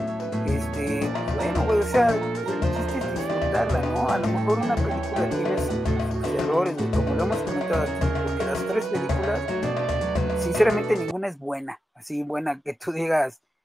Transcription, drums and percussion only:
0.07 pandeiro, maracas
0.20 pandeiro
0.32 pandeiro, maracas
0.48 pandeiro, maracas, surdo
0.62 pandeiro, maracas
0.73 pandeiro, maracas
0.87 pandeiro, maracas
1.01 pandeiro, maracas, surdo
1.15 pandeiro, tamborim, maracas
1.28 pandeiro, tamborim, surdo
1.40 pandeiro, maracas
1.55 pandeiro, tamborim, maracas, surdo
1.69 pandeiro, tamborim, maracas
1.82 pandeiro, maracas
1.94 pandeiro, tamborim, maracas
2.09 pandeiro, tamborim, maracas, surdo
2.23 pandeiro, maracas
2.35 pandeiro, maracas
2.48 pandeiro, maracas
2.62 pandeiro, tamborim, maracas, surdo
2.76 pandeiro, tamborim, maracas
2.89 pandeiro, maracas
3.01 pandeiro, tamborim, maracas
3.16 pandeiro, maracas, surdo
3.30 pandeiro, tamborim, maracas
3.42 pandeiro, tamborim, surdo
3.55 pandeiro, maracas
3.70 pandeiro, tamborim, maracas, surdo
3.83 pandeiro, tamborim, maracas
3.96 pandeiro, maracas
4.09 pandeiro, tamborim, maracas
4.24 pandeiro, tamborim, maracas, surdo
4.38 pandeiro, maracas
4.50 pandeiro, maracas
4.62 pandeiro, maracas
4.77 pandeiro, tamborim, maracas, surdo
4.91 pandeiro, tamborim, maracas
5.03 pandeiro, maracas
5.16 pandeiro, tamborim, maracas
5.32 pandeiro, maracas, surdo
5.45 pandeiro, tamborim, maracas
5.58 pandeiro, tamborim, maracas, surdo
5.70 pandeiro, maracas
5.86 pandeiro, tamborim, maracas, surdo
6.00 pandeiro, tamborim, maracas
6.11 pandeiro
6.24 pandeiro, tamborim, maracas
6.39 pandeiro, tamborim, maracas, surdo
6.53 pandeiro, maracas
6.66 pandeiro, maracas
6.78 pandeiro, maracas
6.93 pandeiro, tamborim, maracas, surdo
7.07 pandeiro, tamborim, maracas
7.19 pandeiro, maracas
7.32 pandeiro, tamborim, maracas
7.47 pandeiro, maracas, surdo
7.61 pandeiro, tamborim, maracas
7.73 pandeiro, tamborim, maracas, surdo
7.86 pandeiro, maracas
8.01 pandeiro, tamborim, maracas, surdo
8.15 pandeiro, tamborim, maracas
8.27 pandeiro, maracas
8.40 pandeiro, tamborim, maracas
8.55 pandeiro, tamborim, maracas, surdo
8.69 pandeiro, maracas
8.81 pandeiro, maracas
8.95 pandeiro, maracas
9.09 pandeiro, tamborim, maracas, surdo
9.23 pandeiro, tamborim, maracas
9.35 pandeiro
9.48 pandeiro, tamborim, maracas
9.63 pandeiro, maracas, surdo
9.77 pandeiro, tamborim, maracas
9.89 pandeiro, tamborim, maracas, surdo
10.01 pandeiro, maracas
10.15 pandeiro, tamborim, maracas, surdo
10.30 pandeiro, tamborim, maracas
10.42 pandeiro, maracas
10.55 pandeiro, tamborim, maracas
10.70 pandeiro, tamborim, maracas, surdo
10.84 pandeiro, maracas
10.96 pandeiro, maracas
11.08 pandeiro, maracas

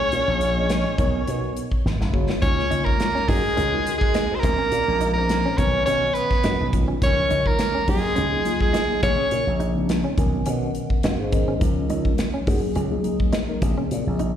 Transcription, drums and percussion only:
0.12 closed hi-hat
0.41 closed hi-hat
0.69 snare, closed hi-hat
0.98 kick, closed hi-hat
1.27 closed hi-hat
1.57 closed hi-hat
1.72 kick
1.86 snare
2.01 snare
2.14 kick
2.30 snare
2.42 kick, closed hi-hat
2.59 snare
2.71 closed hi-hat
2.86 kick
3.00 snare, closed hi-hat
3.16 snare
3.28 kick, open hi-hat
3.57 closed hi-hat
3.86 closed hi-hat
4.01 kick
4.14 snare, closed hi-hat
4.43 kick, closed hi-hat
4.72 closed hi-hat
5.01 closed hi-hat
5.29 snare, closed hi-hat
5.58 kick, closed hi-hat
5.86 closed hi-hat
6.15 closed hi-hat
6.31 kick, snare
6.43 snare, closed hi-hat
6.73 kick, closed hi-hat
7.02 kick, closed hi-hat
7.30 closed hi-hat
7.46 kick
7.59 snare, closed hi-hat
7.88 kick, open hi-hat
8.16 closed hi-hat
8.45 closed hi-hat
8.60 kick
8.74 snare, closed hi-hat
9.03 kick, closed hi-hat
9.31 closed hi-hat
9.60 closed hi-hat
9.89 snare, closed hi-hat
10.18 kick, closed hi-hat
10.46 closed hi-hat
10.75 closed hi-hat
10.90 kick
11.03 snare, closed hi-hat
11.32 kick, closed hi-hat
11.61 kick, closed hi-hat
11.90 closed hi-hat
12.05 kick
12.18 snare, closed hi-hat
12.47 kick, open hi-hat
12.75 closed hi-hat
13.04 closed hi-hat
13.20 kick
13.33 snare, closed hi-hat
13.62 kick, closed hi-hat
13.91 closed hi-hat
14.19 closed hi-hat

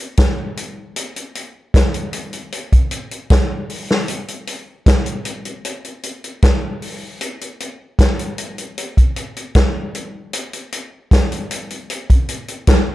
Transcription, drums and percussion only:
0.17 kick, snare, closed hi-hat
0.57 closed hi-hat
0.96 closed hi-hat
1.16 closed hi-hat
1.35 closed hi-hat
1.74 kick, snare, closed hi-hat
1.94 closed hi-hat
2.13 closed hi-hat
2.33 closed hi-hat
2.52 closed hi-hat
2.72 kick, closed hi-hat
2.91 closed hi-hat
3.11 closed hi-hat
3.30 kick, snare, closed hi-hat
3.70 open hi-hat
3.91 snare
4.08 closed hi-hat
4.28 closed hi-hat
4.47 closed hi-hat
4.86 kick, snare, closed hi-hat
5.06 closed hi-hat
5.25 closed hi-hat
5.45 closed hi-hat
5.65 closed hi-hat
5.85 closed hi-hat
6.03 closed hi-hat
6.24 closed hi-hat
6.42 kick, snare, closed hi-hat
6.82 open hi-hat
7.21 closed hi-hat
7.41 closed hi-hat
7.60 closed hi-hat
7.99 kick, snare, closed hi-hat
8.19 closed hi-hat
8.38 closed hi-hat
8.58 closed hi-hat
8.78 closed hi-hat
8.97 kick, closed hi-hat
9.16 closed hi-hat
9.36 closed hi-hat
9.55 kick, snare, closed hi-hat
9.95 closed hi-hat
10.33 closed hi-hat
10.53 closed hi-hat
10.72 closed hi-hat
11.11 kick, snare, closed hi-hat
11.32 closed hi-hat
11.51 closed hi-hat
11.71 closed hi-hat
11.90 closed hi-hat
12.10 kick, closed hi-hat
12.29 closed hi-hat
12.48 closed hi-hat
12.67 kick, snare, closed hi-hat

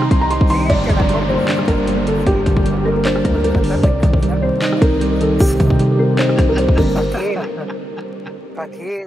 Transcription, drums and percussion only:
0.02 cross-stick
0.11 kick, closed hi-hat
0.31 closed hi-hat
0.41 kick
0.50 open hi-hat
0.70 kick, closed hi-hat, crash
0.89 kick, closed hi-hat
1.00 kick
1.09 closed hi-hat
1.48 clap, closed hi-hat
1.59 cross-stick
1.68 kick, closed hi-hat
1.87 closed hi-hat
2.07 closed hi-hat
2.27 kick, closed hi-hat
2.46 kick, closed hi-hat
2.57 kick
2.66 closed hi-hat
3.05 clap, closed hi-hat
3.16 cross-stick
3.25 kick, closed hi-hat
3.44 closed hi-hat
3.55 kick
3.64 open hi-hat
3.83 kick, closed hi-hat
4.03 kick, closed hi-hat
4.14 kick
4.23 closed hi-hat
4.62 clap, closed hi-hat
4.72 cross-stick
4.82 kick, closed hi-hat
5.01 closed hi-hat
5.21 closed hi-hat
5.40 kick, closed hi-hat
5.60 kick, closed hi-hat
5.70 kick
5.79 closed hi-hat
6.19 clap, closed hi-hat
6.29 cross-stick
6.38 kick, closed hi-hat
6.58 closed hi-hat
6.68 kick
6.78 kick, crash

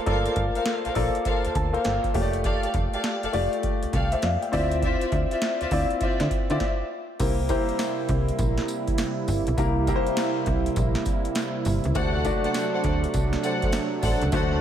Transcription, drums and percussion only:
0.06 kick, closed hi-hat
0.26 closed hi-hat
0.36 kick, closed hi-hat
0.55 closed hi-hat
0.66 snare, closed hi-hat
0.85 closed hi-hat
0.95 kick, open hi-hat
1.15 closed hi-hat
1.25 kick, closed hi-hat
1.45 closed hi-hat
1.55 kick, closed hi-hat
1.74 closed hi-hat
1.84 snare, closed hi-hat
2.04 kick, closed hi-hat
2.14 kick, open hi-hat
2.33 closed hi-hat
2.44 kick, closed hi-hat
2.63 closed hi-hat
2.74 kick, closed hi-hat
2.93 closed hi-hat
3.04 snare, closed hi-hat
3.23 closed hi-hat
3.33 open hi-hat
3.53 closed hi-hat
3.63 kick, closed hi-hat
3.83 closed hi-hat
3.93 kick, closed hi-hat
4.12 closed hi-hat
4.22 snare, closed hi-hat
4.42 closed hi-hat
4.53 kick, open hi-hat
4.71 closed hi-hat
4.82 kick, closed hi-hat
5.01 closed hi-hat
5.12 kick, closed hi-hat
5.31 closed hi-hat
5.42 snare, closed hi-hat
5.61 closed hi-hat
5.71 kick, open hi-hat
5.91 closed hi-hat
6.01 kick, closed hi-hat
6.20 snare, closed hi-hat
6.31 kick, closed hi-hat
6.50 closed hi-hat
6.60 kick, snare
7.20 kick, closed hi-hat, crash, tambourine
7.49 kick, closed hi-hat, tambourine
7.69 closed hi-hat
7.79 snare, closed hi-hat, tambourine
8.09 kick, closed hi-hat
8.29 closed hi-hat
8.39 kick, closed hi-hat, tambourine
8.58 snare
8.68 closed hi-hat, tambourine
8.87 kick, closed hi-hat
8.98 snare, closed hi-hat, tambourine
9.28 kick, open hi-hat, tambourine
9.47 closed hi-hat
9.58 kick, closed hi-hat, tambourine
9.87 kick, closed hi-hat, tambourine
10.07 closed hi-hat
10.17 snare, closed hi-hat, tambourine
10.46 kick, closed hi-hat
10.66 closed hi-hat
10.76 kick, closed hi-hat, tambourine
10.95 snare
11.05 kick, closed hi-hat, tambourine
11.25 closed hi-hat
11.35 snare, closed hi-hat, tambourine
11.65 open hi-hat, tambourine
11.84 closed hi-hat
11.95 kick, closed hi-hat, tambourine
12.25 kick, closed hi-hat, tambourine
12.44 closed hi-hat
12.54 snare, closed hi-hat, tambourine
12.84 kick, closed hi-hat
13.04 closed hi-hat
13.14 kick, closed hi-hat, tambourine
13.33 snare
13.43 closed hi-hat, tambourine
13.62 kick, closed hi-hat
13.72 snare, closed hi-hat, tambourine
14.03 kick, open hi-hat, tambourine
14.21 closed hi-hat
14.32 kick, closed hi-hat, tambourine

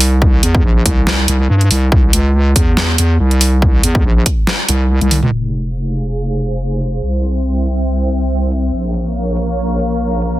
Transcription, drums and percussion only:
0.00 open hi-hat
0.22 kick
0.43 closed hi-hat
0.55 kick
0.86 kick, closed hi-hat
1.07 snare
1.28 closed hi-hat
1.61 closed hi-hat
1.71 open hi-hat
1.92 kick
2.13 closed hi-hat
2.56 kick, closed hi-hat
2.77 snare
2.98 closed hi-hat
3.31 closed hi-hat
3.41 open hi-hat
3.62 kick
3.83 closed hi-hat
3.95 kick
4.26 kick, closed hi-hat
4.47 snare
4.69 closed hi-hat
5.01 closed hi-hat, high tom
5.11 open hi-hat, mid tom
5.23 mid tom
5.54 closed hi-hat
5.96 closed hi-hat
6.39 closed hi-hat
6.81 closed hi-hat
7.24 closed hi-hat
7.66 closed hi-hat
8.09 closed hi-hat
8.52 closed hi-hat
8.94 closed hi-hat
9.37 closed hi-hat
9.79 closed hi-hat
10.22 closed hi-hat

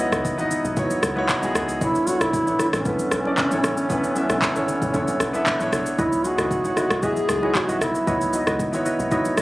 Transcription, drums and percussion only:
0.12 cross-stick, shaker
0.25 kick, shaker
0.38 high conga, shaker
0.51 low conga, shaker
0.65 shaker
0.77 kick, low conga, shaker
0.91 high conga, shaker
1.03 cross-stick, high conga, shaker
1.17 high conga
1.29 kick, clap, shaker
1.43 high conga, shaker
1.55 cross-stick, high conga, low conga, shaker
1.69 shaker
1.81 kick, low conga, shaker
1.95 shaker
2.07 high conga, shaker
2.21 cross-stick, shaker
2.33 kick, shaker
2.47 high conga, shaker
2.59 cross-stick, low conga, shaker
2.73 cross-stick, shaker
2.85 kick, low conga, shaker
2.99 high conga, shaker
3.11 cross-stick, high conga, shaker
3.25 high conga
3.37 kick, clap, shaker
3.51 high conga, shaker
3.64 cross-stick, high conga, low conga, shaker
3.77 shaker
3.90 kick, low conga, shaker
4.04 shaker
4.16 high conga, shaker
4.30 cross-stick, shaker
4.42 kick, clap, shaker
4.56 shaker
4.68 low conga, shaker
4.82 kick, shaker
4.94 kick, low conga, shaker
5.08 high conga, shaker
5.20 cross-stick, high conga, shaker
5.34 high conga, shaker
5.46 kick, clap, shaker
5.60 high conga, shaker
5.72 cross-stick, high conga, low conga, shaker
5.86 shaker
5.99 kick, low conga, shaker
6.12 shaker
6.24 high conga, shaker
6.38 cross-stick, shaker
6.51 kick, shaker
6.64 high conga, shaker
6.77 cross-stick, low conga, shaker
6.90 cross-stick, shaker
7.03 kick, low conga, shaker
7.16 high conga, shaker
7.29 cross-stick, high conga, shaker
7.43 high conga
7.55 kick, clap, shaker
7.69 high conga, shaker
7.81 cross-stick, high conga, low conga, shaker
7.95 shaker
8.07 kick, low conga, shaker
8.21 shaker
8.33 high conga, shaker
8.47 cross-stick, shaker
8.59 kick, shaker
8.73 high conga, shaker
8.86 low conga, shaker
9.00 shaker
9.11 kick, low conga, shaker
9.25 high conga, shaker
9.37 cross-stick, high conga, shaker

